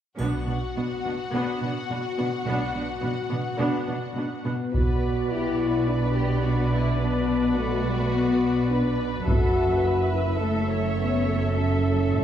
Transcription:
0.18 double bass section B1, cello section B2, viola section B3 D4, violin section F#4 F#5, triangle
0.47 cello section B2, viola section B3 D4
0.76 cello section B2, viola section B3 D4
1.04 cello section B2, viola section B3 D4
1.33 cello section B2, viola section B3 D4
1.61 cello section B2, viola section B3 D4
1.91 cello section B2, viola section B3 D4
2.18 cello section B2, viola section B3 D4
2.47 double bass section B1, cello section B2, viola section B3 D4
2.74 cello section B2, viola section B3 D4
3.01 cello section B2, viola section B3 D4
3.29 cello section B2, viola section B3 D4
3.58 cello section B2, viola section B3 D4
3.87 cello section B2, viola section B3 D4
4.16 cello section B2, viola section B3 D4
4.44 cello section B2, viola section B3 D4, french horn section B3
4.73 double bass section B1, cello section B2, french horn section F#4, viola section B4 D5, violin section B4, taiko
5.31 french horn section E4, violin section G4
5.59 violin section F#4
5.87 french horn section D4, violin section B4
6.15 violin section G4
6.43 french horn section D4, violin section F#4
6.72 violin section E4
7.00 french horn section B3, violin section D4
7.56 french horn section A3, violin section F#4
7.86 french horn section G3
8.00 french horn section A3
8.13 french horn section B3
8.70 french horn section D4, violin section B4
9.26 double bass section F#1, cello section F#2, french horn section F#4, violin section A4, viola section E5, taiko
9.83 violin section B4
10.13 french horn section E4
10.39 french horn section A3, violin section A4, viola section A4
10.68 violin section C#5
10.97 french horn section B3
11.26 french horn section A3
11.41 french horn section B3
11.54 french horn section C#4, violin section A4
12.12 cello section A2

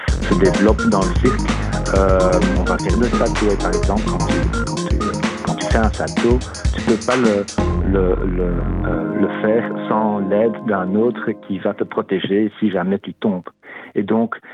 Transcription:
0.08 detuned saw bass F1, kick, closed hi-hat, tambourine
0.22 snare, tambourine
0.32 tonewheel organ F3, closed hi-hat
0.45 tonewheel organ D#3, synth stab C4 D#4 F4 G#4, tambourine, low conga
0.54 tonewheel organ C4, snare, clap, closed hi-hat, tambourine
0.68 kick, tambourine, low conga
0.79 tonewheel organ A#3, closed hi-hat
0.92 tonewheel organ D#3, tambourine
1.01 detuned saw bass G#1, tonewheel organ F3, closed hi-hat, tambourine
1.15 kick, tambourine
1.25 tonewheel organ G#3, snare, closed hi-hat
1.39 tonewheel organ D#3, tambourine, high conga
1.49 snare, clap, closed hi-hat, tambourine
1.62 tambourine
1.72 detuned saw bass F1, synth stab C4 D#4 F4 G#4, closed hi-hat, high conga, low conga
1.86 synth stab C4 D#4 F4 G#4, tambourine
1.95 kick, closed hi-hat, tambourine
2.09 kick, tambourine
2.19 tonewheel organ F3, closed hi-hat
2.32 detuned saw bass G#1, tonewheel organ D#3, synth stab C4 D#4 F4 G#4, tambourine, low conga
2.42 tonewheel organ C4, snare, clap, closed hi-hat, tambourine
2.56 kick, tambourine, high conga
2.66 tonewheel organ A#3, closed hi-hat
2.79 tonewheel organ D#3, tambourine
2.89 detuned saw bass F1, tonewheel organ F3, kick, closed hi-hat, tambourine
3.03 snare, tambourine
3.13 tonewheel organ G#3, snare, closed hi-hat, high conga
3.26 tonewheel organ D#3, tambourine
3.36 clap, closed hi-hat, tambourine
3.49 tambourine
3.60 synth stab C4 D#4 F4 G#4, closed hi-hat
3.73 synth stab C4 D#4 F4 G#4, tambourine
3.83 ambient pad G#3 D#4 F4 C5, kick, closed hi-hat, tambourine
3.96 snare, tambourine
4.06 tonewheel organ F3, closed hi-hat
4.20 detuned saw bass G#1, tonewheel organ D#3, synth stab C4 D#4 F4 G#4, tambourine, low conga
4.30 tonewheel organ C4, snare, clap, closed hi-hat, tambourine
4.43 kick, tambourine, low conga
4.53 tonewheel organ A#3, closed hi-hat
4.67 tonewheel organ D#3, tambourine
4.77 tonewheel organ F3, closed hi-hat, tambourine
4.90 kick, tambourine
5.00 tonewheel organ G#3, snare, closed hi-hat
5.14 tonewheel organ D#3, tambourine, high conga
5.23 snare, clap, closed hi-hat, tambourine
5.37 tambourine
5.47 synth stab C4 D#4 F4 G#4, closed hi-hat, high conga, low conga
5.60 synth stab C4 D#4 F4 G#4, tambourine
5.70 kick, closed hi-hat, tambourine
5.84 kick, tambourine
5.94 closed hi-hat
6.07 tambourine, low conga
6.17 snare, clap, closed hi-hat, tambourine
6.30 kick, tambourine, high conga, low conga
6.41 closed hi-hat
6.54 tambourine
6.65 kick, closed hi-hat, tambourine
6.78 snare, tambourine
6.87 snare, closed hi-hat, high conga
7.01 tambourine
7.11 clap, closed hi-hat, tambourine
7.24 snare, closed hi-hat, tambourine
7.48 closed hi-hat, tambourine
7.58 detuned saw bass F1, tonewheel organ F3, ambient pad G#3 D#4 F4 C5, synth stab C4 D#4 F4 G#4, snare, floor tom

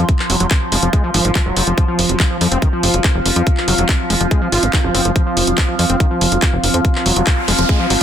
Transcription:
Already playing: synth drone F3, ambient pad C4 F4 F5 C6
0.09 kick, closed hi-hat
0.19 clap
0.30 analog synth bass F1, acid bass F#3, open hi-hat
0.40 analog synth bass F1, acid bass F#3, closed hi-hat
0.51 kick, clap, closed hi-hat
0.72 analog synth bass F1, acid bass G#3, open hi-hat
0.83 analog synth bass F1, acid bass F3, closed hi-hat
0.93 acid bass G#3, kick, closed hi-hat
1.04 acid bass F3
1.14 analog synth bass G#1, acid bass F3, open hi-hat
1.25 analog synth bass G#1, acid bass F3, closed hi-hat
1.35 acid bass F3, kick, clap, closed hi-hat
1.46 analog synth bass F1, acid bass F#3
1.57 analog synth bass F1, acid bass F#3, open hi-hat
1.67 analog synth bass F1, acid bass F3, closed hi-hat
1.78 acid bass F3, kick, closed hi-hat
1.88 acid bass F3
1.99 analog synth bass F1, open hi-hat
2.09 analog synth bass F1, acid bass F#3, closed hi-hat
2.20 acid bass F3, kick, clap, closed hi-hat
2.30 acid bass F3
2.41 analog synth bass F2, acid bass F3, open hi-hat
2.52 analog synth bass F1, acid bass C4, closed hi-hat
2.62 acid bass D#3, ambient pad F6, kick, closed hi-hat
2.73 acid bass F3
2.83 analog synth bass F1, open hi-hat
2.94 analog synth bass F1, acid bass F#3, closed hi-hat
3.04 kick, clap, closed hi-hat
3.15 analog synth bass F1
3.26 analog synth bass F1, open hi-hat
3.36 analog synth bass F2, acid bass F3, closed hi-hat
3.47 kick, closed hi-hat
3.57 clap
3.68 analog synth bass F1, acid bass F#3, open hi-hat
3.78 analog synth bass F1, acid bass F#3, closed hi-hat
3.89 kick, clap, closed hi-hat
4.10 analog synth bass F1, acid bass G#3, open hi-hat
4.21 analog synth bass F1, acid bass F3, closed hi-hat
4.31 acid bass G#3, kick, closed hi-hat
4.42 acid bass F3
4.52 analog synth bass G#1, acid bass F4, open hi-hat
4.63 analog synth bass G#1, acid bass G#3, closed hi-hat
4.73 acid bass D#3, kick, clap, closed hi-hat
4.84 analog synth bass F#1, acid bass F3
4.95 analog synth bass F#1, acid bass C4, open hi-hat
5.05 analog synth bass F#1, acid bass F3, closed hi-hat
5.16 acid bass F3, kick, closed hi-hat
5.26 acid bass F3
5.37 analog synth bass F1, open hi-hat
5.47 analog synth bass F1, acid bass F#3, closed hi-hat
5.58 acid bass F3, kick, clap, closed hi-hat
5.68 acid bass F3
5.79 analog synth bass F2, acid bass F3, open hi-hat
5.90 analog synth bass F1, acid bass C4, closed hi-hat
6.00 acid bass D#3, kick, closed hi-hat
6.11 acid bass F3
6.21 analog synth bass F1, open hi-hat
6.32 analog synth bass F1, acid bass F#3, closed hi-hat
6.42 kick, clap, closed hi-hat
6.53 analog synth bass F1
6.64 analog synth bass F1, open hi-hat
6.74 analog synth bass F2, acid bass F3, closed hi-hat
6.85 kick, closed hi-hat, noise sweep
6.95 clap
7.06 analog synth bass F1, acid bass F#3, open hi-hat
7.16 analog synth bass F1, acid bass F#3, closed hi-hat
7.27 kick, clap, closed hi-hat
7.48 analog synth bass F1, acid bass G#3, open hi-hat
7.59 analog synth bass F1, acid bass F3, closed hi-hat
7.69 acid bass G#3, kick, closed hi-hat
7.80 acid bass F3
7.90 analog synth bass G#1, acid bass F#3, open hi-hat

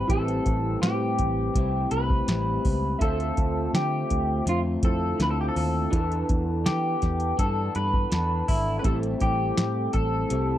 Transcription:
Already playing: clean electric guitar C4 E4
0.07 picked electric bass A1, clean electric guitar A2 G3 A4, synth keys E4 G4 B4, kick, closed hi-hat
0.12 clean electric guitar C4 E4, synth keys C4
0.28 closed hi-hat
0.46 picked electric bass A1, kick, closed hi-hat
0.82 picked electric bass A2, clean electric guitar G4, snare, closed hi-hat
1.19 picked electric bass A1, kick, closed hi-hat
1.54 picked electric bass C2, clean electric guitar A2 G3 C4 E4, kick, closed hi-hat
1.91 picked electric bass C2, clean electric guitar B4, closed hi-hat
2.10 kick
2.27 picked electric bass A1, clean electric guitar A2 G3 C4 E4, snare, closed hi-hat
2.65 picked electric bass C#2, kick, open hi-hat
2.98 picked electric bass D2, clean electric guitar D3 A3 A4, synth keys F4 A4 E5, kick, closed hi-hat
3.03 clean electric guitar C4 F4, synth keys C5
3.20 closed hi-hat
3.37 picked electric bass D2, kick, closed hi-hat
3.74 picked electric bass D3, clean electric guitar G4, snare, closed hi-hat
4.10 picked electric bass D2, kick, closed hi-hat
4.45 picked electric bass F2, clean electric guitar D3 A3 C4 F4, closed hi-hat
4.82 picked electric bass F2, synth keys E4 F4 A4 C5, clean electric guitar A4, kick, closed hi-hat
5.18 picked electric bass D2, clean electric guitar D3 A3 C4 F4, snare, closed hi-hat
5.22 clean electric guitar B4
5.31 clean electric guitar A4
5.41 clean electric guitar G4
5.48 clean electric guitar A4
5.56 picked electric bass D#2, clean electric guitar A4, open hi-hat
5.90 picked electric bass E2, clean electric guitar E3 B3, synth keys D4 E4 G#4, kick, closed hi-hat
5.95 clean electric guitar D4 A4, synth keys B4
6.00 synth keys A4
6.12 closed hi-hat
6.29 picked electric bass E2, kick, closed hi-hat
6.66 picked electric bass E3, clean electric guitar G4, snare, closed hi-hat
7.02 picked electric bass E2, kick, snare, closed hi-hat
7.20 closed hi-hat
7.37 picked electric bass G2, clean electric guitar E3 B3 D4 A4, kick, closed hi-hat
7.75 picked electric bass G2, clean electric guitar B4, closed hi-hat
7.94 kick
8.10 picked electric bass E2, clean electric guitar E3 B3 D4 A4, snare, closed hi-hat
8.48 picked electric bass G#1, clean electric guitar E4, kick, open hi-hat
8.79 clean electric guitar A2 B4, synth keys C4
8.83 picked electric bass A1, clean electric guitar G3 C4 A4, synth keys E4 G4 A4, kick, closed hi-hat
8.88 clean electric guitar E4
9.03 closed hi-hat
9.20 picked electric bass A1, clean electric guitar G4, kick, closed hi-hat
9.57 picked electric bass A2, snare, closed hi-hat
9.93 picked electric bass A1, clean electric guitar A4, kick, closed hi-hat
10.29 picked electric bass C2, clean electric guitar A2 G3 C4 E4, closed hi-hat

